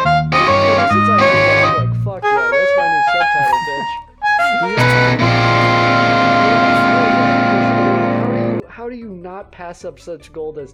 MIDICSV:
0, 0, Header, 1, 4, 480
1, 0, Start_track
1, 0, Tempo, 431034
1, 48, Time_signature, 4, 2, 24, 8
1, 9577, End_track
2, 0, Start_track
2, 0, Title_t, "Harmonica"
2, 0, Program_c, 0, 22
2, 61, Note_on_c, 0, 77, 100
2, 201, Note_off_c, 0, 77, 0
2, 380, Note_on_c, 0, 75, 96
2, 545, Note_on_c, 0, 73, 91
2, 562, Note_off_c, 0, 75, 0
2, 854, Note_off_c, 0, 73, 0
2, 865, Note_on_c, 0, 77, 95
2, 1024, Note_on_c, 0, 75, 94
2, 1041, Note_off_c, 0, 77, 0
2, 1333, Note_off_c, 0, 75, 0
2, 1344, Note_on_c, 0, 73, 99
2, 1830, Note_on_c, 0, 75, 89
2, 1847, Note_off_c, 0, 73, 0
2, 1979, Note_off_c, 0, 75, 0
2, 2492, Note_on_c, 0, 68, 93
2, 2641, Note_on_c, 0, 70, 81
2, 2658, Note_off_c, 0, 68, 0
2, 2779, Note_off_c, 0, 70, 0
2, 2803, Note_on_c, 0, 73, 81
2, 3112, Note_on_c, 0, 80, 83
2, 3129, Note_off_c, 0, 73, 0
2, 3440, Note_on_c, 0, 77, 90
2, 3457, Note_off_c, 0, 80, 0
2, 3597, Note_on_c, 0, 80, 79
2, 3614, Note_off_c, 0, 77, 0
2, 3892, Note_off_c, 0, 80, 0
2, 3925, Note_on_c, 0, 82, 99
2, 4371, Note_off_c, 0, 82, 0
2, 4722, Note_on_c, 0, 80, 89
2, 4860, Note_off_c, 0, 80, 0
2, 4882, Note_on_c, 0, 77, 85
2, 5180, Note_on_c, 0, 70, 85
2, 5197, Note_off_c, 0, 77, 0
2, 5352, Note_on_c, 0, 71, 93
2, 5369, Note_off_c, 0, 70, 0
2, 5647, Note_off_c, 0, 71, 0
2, 5803, Note_on_c, 0, 65, 88
2, 9185, Note_off_c, 0, 65, 0
2, 9577, End_track
3, 0, Start_track
3, 0, Title_t, "Overdriven electric guitar"
3, 0, Program_c, 1, 29
3, 360, Note_on_c, 1, 67, 87
3, 364, Note_on_c, 1, 65, 80
3, 370, Note_on_c, 1, 61, 75
3, 371, Note_on_c, 1, 51, 67
3, 504, Note_off_c, 1, 51, 0
3, 508, Note_off_c, 1, 61, 0
3, 514, Note_off_c, 1, 65, 0
3, 517, Note_on_c, 1, 51, 71
3, 519, Note_off_c, 1, 67, 0
3, 522, Note_on_c, 1, 61, 75
3, 527, Note_on_c, 1, 65, 76
3, 532, Note_on_c, 1, 67, 73
3, 889, Note_off_c, 1, 51, 0
3, 891, Note_off_c, 1, 61, 0
3, 894, Note_off_c, 1, 65, 0
3, 896, Note_off_c, 1, 67, 0
3, 1323, Note_on_c, 1, 67, 102
3, 1324, Note_on_c, 1, 65, 91
3, 1330, Note_on_c, 1, 61, 89
3, 1334, Note_on_c, 1, 51, 76
3, 1463, Note_off_c, 1, 51, 0
3, 1468, Note_off_c, 1, 61, 0
3, 1471, Note_off_c, 1, 65, 0
3, 1476, Note_off_c, 1, 67, 0
3, 1477, Note_on_c, 1, 51, 67
3, 1482, Note_on_c, 1, 61, 71
3, 1484, Note_on_c, 1, 65, 68
3, 1489, Note_on_c, 1, 67, 69
3, 1848, Note_off_c, 1, 51, 0
3, 1850, Note_off_c, 1, 61, 0
3, 1852, Note_off_c, 1, 65, 0
3, 1854, Note_off_c, 1, 67, 0
3, 5313, Note_on_c, 1, 47, 68
3, 5316, Note_on_c, 1, 57, 67
3, 5319, Note_on_c, 1, 63, 77
3, 5321, Note_on_c, 1, 61, 70
3, 5685, Note_off_c, 1, 47, 0
3, 5686, Note_off_c, 1, 57, 0
3, 5688, Note_off_c, 1, 63, 0
3, 5689, Note_off_c, 1, 61, 0
3, 5777, Note_on_c, 1, 46, 83
3, 5800, Note_on_c, 1, 56, 90
3, 5813, Note_on_c, 1, 60, 92
3, 5823, Note_on_c, 1, 62, 96
3, 9577, Note_off_c, 1, 46, 0
3, 9577, Note_off_c, 1, 56, 0
3, 9577, Note_off_c, 1, 60, 0
3, 9577, Note_off_c, 1, 62, 0
3, 9577, End_track
4, 0, Start_track
4, 0, Title_t, "Fingered electric bass"
4, 0, Program_c, 2, 33
4, 54, Note_on_c, 2, 39, 92
4, 417, Note_off_c, 2, 39, 0
4, 542, Note_on_c, 2, 43, 91
4, 901, Note_off_c, 2, 43, 0
4, 1008, Note_on_c, 2, 44, 95
4, 1373, Note_off_c, 2, 44, 0
4, 1486, Note_on_c, 2, 32, 92
4, 1851, Note_off_c, 2, 32, 0
4, 1973, Note_on_c, 2, 34, 85
4, 2286, Note_off_c, 2, 34, 0
4, 5325, Note_on_c, 2, 35, 86
4, 5690, Note_off_c, 2, 35, 0
4, 5807, Note_on_c, 2, 34, 90
4, 9189, Note_off_c, 2, 34, 0
4, 9577, End_track
0, 0, End_of_file